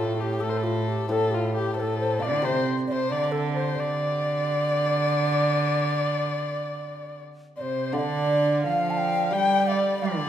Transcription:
Already playing: cello A2, hammered dulcimer A2, xiao F4, erhu A4
0.18 erhu G4, xiao G4 A4
0.41 cello A2, xiao A4, erhu A4
0.50 erhu C5
0.58 erhu A4
0.63 xiao F4
0.88 xiao G4
1.09 hammered dulcimer A2, cello A2, erhu A4, xiao A4 C5
1.31 erhu F4, xiao G4
1.35 xiao F4
1.55 erhu G4, xiao A4
1.59 xiao G4
1.75 cello A2, erhu A4, xiao C5
1.80 xiao A4
1.99 xiao C5
2.20 cello D3, erhu D5, xiao F5
2.25 xiao D5
2.42 hammered dulcimer C3, cello C3, erhu C5, xiao C5 D5
2.87 cello C3, xiao D5
2.92 erhu C5, xiao C5
3.10 cello D3, xiao D5, erhu D5
3.32 xiao A4, erhu A4
3.54 xiao C5, erhu C5
3.75 cello D3, xiao D5
3.80 erhu D5
7.57 cello C3, erhu C5, xiao D5
7.62 xiao C5
7.92 hammered dulcimer D3, cello D3, erhu D5, xiao F5
7.99 xiao D5
8.64 cello F3, erhu F5, xiao F5
8.90 xiao A5
8.98 xiao G5
9.31 hammered dulcimer G3, cello G3, xiao G5, erhu G5
9.68 erhu D5, xiao F5
9.72 xiao D5
10.02 cello D3, erhu D5, xiao F5
10.06 xiao D5

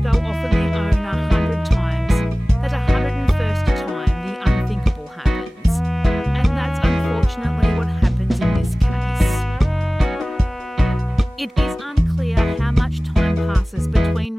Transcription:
Already playing: fingered electric bass C#2
0.13 fingered electric bass D#2, trombone E4, kick, cross-stick, closed hi-hat
0.33 closed hi-hat
0.51 fingered electric bass E2, clean electric guitar G#3 B3 E4 G#4, grand piano E4 G#4 B4, kick, closed hi-hat
0.72 grand piano E4 G#4 B4, closed hi-hat
0.92 trombone D#4, kick, closed hi-hat
1.11 fingered electric bass D#2, grand piano G#4 B4, closed hi-hat
1.30 fingered electric bass E2, clean electric guitar G#3 B3 E4 G#4, grand piano E4 G#4 B4, kick, closed hi-hat
1.52 closed hi-hat
1.71 fingered electric bass B1, trombone E4, kick, cross-stick, closed hi-hat
1.91 closed hi-hat
2.09 fingered electric bass A#1, clean electric guitar G#3 B3 E4 G#4, grand piano E4 G#4 B4, kick, closed hi-hat
2.31 closed hi-hat
2.49 fingered electric bass B1, trombone B3, kick, closed hi-hat
2.69 closed hi-hat
2.88 fingered electric bass G#1, clean electric guitar F#3 B3 D#4 F#4, grand piano D#4 F#4 B4, kick, closed hi-hat
3.09 closed hi-hat
3.28 fingered electric bass F#1, trombone D#4, kick, cross-stick, closed hi-hat
3.49 closed hi-hat
3.67 clean electric guitar F#3 B3 D#4 F#4, trombone C#4, grand piano D#4 F#4 B4, kick, cross-stick, closed hi-hat
3.87 trombone B3, grand piano D#4 F#4 B4, closed hi-hat
4.07 kick, closed hi-hat
4.28 grand piano F#4 B4, closed hi-hat
4.46 fingered electric bass B1, clean electric guitar F#3 B3 D#4 F#4, grand piano D#4 F#4 B4, kick, closed hi-hat
4.67 closed hi-hat
4.86 kick, cross-stick, closed hi-hat
5.06 closed hi-hat
5.25 clean electric guitar F#3 B3 D#4 F#4, grand piano D#4 F#4 B4, kick, closed hi-hat
5.46 closed hi-hat
5.64 fingered electric bass E2, trombone B3, kick, closed hi-hat
5.85 closed hi-hat
6.04 clean electric guitar G#3 B3 E4 G#4, grand piano E4 G#4 B4, kick, closed hi-hat
6.24 fingered electric bass C#2, closed hi-hat
6.44 fingered electric bass D#2, trombone C#4, kick, cross-stick, closed hi-hat
6.64 closed hi-hat
6.83 fingered electric bass E2, clean electric guitar G#3 B3 E4 G#4, grand piano E4 G#4 B4, kick, open hi-hat
7.04 grand piano E4 G#4 B4, closed hi-hat
7.23 trombone B3, kick, closed hi-hat
7.43 fingered electric bass D#2, grand piano G#4 B4, closed hi-hat
7.62 fingered electric bass E2, clean electric guitar G#3 B3 E4 G#4, grand piano E4 G#4 B4, kick, open hi-hat
7.83 closed hi-hat
8.02 fingered electric bass B1, kick, snare
8.30 snare
8.41 fingered electric bass A#1, clean electric guitar G#3 B3 E4 G#4, grand piano E4 G#4 B4, mid tom
8.55 floor tom
8.81 fingered electric bass B1, trombone B3, kick, closed hi-hat
9.01 closed hi-hat
9.20 fingered electric bass G#1, clean electric guitar F#3 B3 D#4 F#4, grand piano D#4 F#4 B4, kick, closed hi-hat
9.41 closed hi-hat
9.60 fingered electric bass F#1, trombone D#4, kick, cross-stick, closed hi-hat
9.81 closed hi-hat
10.00 clean electric guitar F#3 B3 D#4 F#4, trombone C#4, grand piano D#4 F#4 B4, kick, closed hi-hat
10.19 trombone B3, grand piano D#4 F#4 B4, closed hi-hat
10.39 kick, closed hi-hat
10.60 grand piano F#4 B4, closed hi-hat
10.78 fingered electric bass B1, clean electric guitar F#3 B3 D#4 F#4, grand piano D#4 F#4 B4, kick, closed hi-hat
10.99 closed hi-hat
11.18 kick, cross-stick, closed hi-hat
11.39 closed hi-hat
11.57 clean electric guitar F#3 B3 D#4 F#4, grand piano D#4 F#4 B4, kick, closed hi-hat
11.78 closed hi-hat
11.97 fingered electric bass E2, kick, closed hi-hat
12.17 closed hi-hat
12.37 clean electric guitar G#3 B3 E4 G#4, grand piano E4 G#4 B4, kick, closed hi-hat
12.57 fingered electric bass C#2, closed hi-hat
12.76 fingered electric bass D#2, kick, cross-stick, closed hi-hat
12.97 closed hi-hat
13.16 fingered electric bass E2, clean electric guitar G#3 B3 E4 G#4, grand piano E4 G#4 B4, kick, cross-stick, closed hi-hat
13.36 grand piano E4 G#4 B4, closed hi-hat
13.55 kick, closed hi-hat
13.76 fingered electric bass D#2, grand piano G#4 B4, closed hi-hat
13.95 fingered electric bass E2, clean electric guitar G#3 B3 E4 G#4, grand piano E4 G#4 B4, kick, closed hi-hat
14.16 closed hi-hat

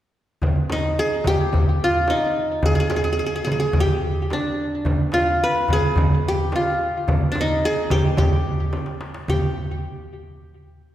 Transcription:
0.42 darbuka dum, frame drum
0.56 darbuka ka
0.70 qanun D#4, darbuka tek, frame drum
0.98 qanun G#4, darbuka ka
1.24 qanun G4, frame drum, darbuka dum
1.53 frame drum, darbuka dum
1.67 darbuka ka
1.84 qanun F4
1.95 darbuka ka
2.08 qanun D#4, darbuka tek, frame drum
2.36 darbuka ka
2.63 qanun G#4, darbuka dum, frame drum
2.75 qanun G#4, darbuka ka
2.80 qanun G#4
2.90 qanun G#4, darbuka tek, frame drum
2.96 qanun G#4
3.04 qanun G#4
3.13 qanun G#4
3.18 qanun G#4, darbuka ka
3.26 qanun G#4
3.36 qanun G#4
3.45 qanun G#4, frame drum
3.52 qanun G#4
3.60 qanun G#4
3.73 darbuka dum, frame drum
3.80 qanun G4
3.88 darbuka ka
4.16 darbuka ka
4.30 qanun D4, darbuka tek, frame drum
4.58 darbuka ka
4.85 darbuka dum, frame drum
4.98 darbuka ka
5.12 qanun F4, darbuka tek, frame drum
5.40 qanun B4, darbuka ka
5.68 darbuka dum, frame drum
5.73 qanun G#4
5.96 darbuka dum, frame drum
6.28 qanun G4
6.38 darbuka ka
6.52 qanun F4, darbuka tek, frame drum
6.80 darbuka ka
7.08 darbuka dum, frame drum
7.32 qanun D4, frame drum
7.36 darbuka tek
7.41 qanun D#4
7.64 qanun G#4, darbuka ka
7.76 darbuka ka
7.90 qanun G4, frame drum, darbuka dum
8.17 qanun G4, frame drum, darbuka dum
8.32 darbuka ka
8.60 darbuka ka
8.73 darbuka tek, frame drum
8.86 darbuka ka
9.01 darbuka tek
9.14 darbuka ka
9.28 qanun G4, frame drum, darbuka dum

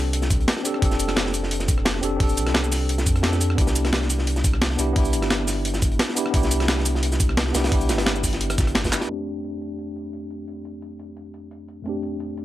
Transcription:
Already playing: sub bass C2, tine electric piano C4 D4 G4 A4
0.13 closed hi-hat
0.22 snare, shaker
0.30 kick, closed hi-hat, shaker
0.40 closed hi-hat
0.48 snare, closed hi-hat
0.57 snare
0.63 tine electric piano C4 D4 G4 A4, closed hi-hat, shaker
0.74 cross-stick
0.79 sub bass F1, tine electric piano C4 D4, kick, closed hi-hat
0.83 tine electric piano G4 A4
0.91 snare, shaker
1.00 closed hi-hat, shaker
1.08 cross-stick, snare, closed hi-hat
1.16 snare, closed hi-hat
1.26 snare
1.34 closed hi-hat, shaker
1.43 snare
1.51 closed hi-hat
1.60 snare, shaker
1.68 kick, closed hi-hat, shaker
1.78 cross-stick
1.85 snare, closed hi-hat
1.95 snare
2.01 sub bass F1, tine electric piano C4 D4 G4 A4, closed hi-hat, shaker
2.17 sub bass F1, tine electric piano C4 D4, kick, closed hi-hat, open hi-hat
2.21 tine electric piano G4 A4
2.29 shaker
2.37 sub bass C2, closed hi-hat, shaker
2.47 cross-stick, snare, closed hi-hat
2.54 snare, closed hi-hat
2.64 shaker
2.72 snare, closed hi-hat, open hi-hat, shaker
2.89 closed hi-hat
2.98 snare, shaker
3.06 sub bass F2, kick, closed hi-hat, shaker
3.15 cross-stick, closed hi-hat
3.22 tine electric piano C4 D4 G4 A4, snare, closed hi-hat
3.33 snare, shaker
3.41 closed hi-hat, shaker
3.50 cross-stick
3.55 sub bass C2, tine electric piano B3 D4, kick, closed hi-hat
3.59 tine electric piano E4 G4
3.67 snare, shaker
3.75 closed hi-hat, shaker
3.85 cross-stick, snare, closed hi-hat
3.93 snare, closed hi-hat
4.02 snare
4.10 closed hi-hat, shaker
4.18 snare
4.27 closed hi-hat
4.36 snare, shaker
4.44 kick, closed hi-hat, shaker
4.53 cross-stick
4.62 snare, closed hi-hat
4.71 snare
4.77 sub bass C2, tine electric piano B3 D4 E4 G4, closed hi-hat, shaker
4.93 sub bass C2, tine electric piano B3 D4, kick, closed hi-hat, open hi-hat
4.97 tine electric piano E4 G4
5.05 shaker
5.13 sub bass G1, closed hi-hat, shaker
5.22 cross-stick, snare, closed hi-hat
5.30 snare, closed hi-hat
5.47 snare, closed hi-hat, open hi-hat, shaker
5.65 closed hi-hat
5.74 snare, shaker
5.82 kick, closed hi-hat, shaker
5.91 closed hi-hat
5.99 snare, closed hi-hat
6.09 snare
6.15 tine electric piano B3 D4 E4 G4, closed hi-hat, shaker
6.26 cross-stick
6.30 sub bass C2, tine electric piano B3 D4, kick, closed hi-hat
6.35 tine electric piano E4 G4
6.43 snare, shaker
6.51 closed hi-hat, shaker
6.60 cross-stick, snare, closed hi-hat
6.68 snare, closed hi-hat
6.78 snare
6.86 closed hi-hat, shaker
6.95 snare
7.03 closed hi-hat
7.12 snare, shaker
7.20 kick, closed hi-hat, shaker
7.29 cross-stick
7.37 snare, closed hi-hat
7.47 snare
7.53 sub bass C2, tine electric piano B3 D4 E4 G4, snare, closed hi-hat, shaker
7.64 snare, closed hi-hat
7.69 sub bass C2, tine electric piano B3 D4, kick, closed hi-hat, open hi-hat
7.73 tine electric piano E4 G4
7.81 shaker
7.89 sub bass G1, snare, closed hi-hat, shaker
7.98 cross-stick, snare, closed hi-hat
8.06 snare, closed hi-hat
8.16 shaker
8.24 kick, closed hi-hat, open hi-hat, shaker
8.33 snare, closed hi-hat
8.41 closed hi-hat
8.50 cross-stick, closed hi-hat, shaker
8.58 sub bass G1, kick, snare, closed hi-hat, shaker
8.67 cross-stick, closed hi-hat
8.75 snare, closed hi-hat
8.84 kick, snare, closed hi-hat, shaker
8.91 tine electric piano B3 D4 E4 G4, snare, clap, closed hi-hat, shaker
9.01 snare, closed hi-hat
9.06 tine electric piano F2 A3 C4, closed hi-hat
9.12 tine electric piano D4 G4
9.27 closed hi-hat
9.44 closed hi-hat
9.53 shaker
9.62 closed hi-hat, shaker
9.79 closed hi-hat
9.88 shaker
9.96 closed hi-hat, shaker
10.13 closed hi-hat
10.31 closed hi-hat, shaker
10.48 closed hi-hat
10.57 shaker
10.65 closed hi-hat, shaker
10.82 closed hi-hat
10.91 shaker
10.99 closed hi-hat, shaker
11.17 closed hi-hat
11.26 shaker
11.34 closed hi-hat, shaker
11.51 closed hi-hat
11.68 closed hi-hat, shaker
11.82 tine electric piano F2 A3 C4, closed hi-hat
11.87 tine electric piano D4 G4
11.95 shaker
12.03 closed hi-hat, shaker
12.20 closed hi-hat
12.29 shaker
12.37 closed hi-hat, shaker

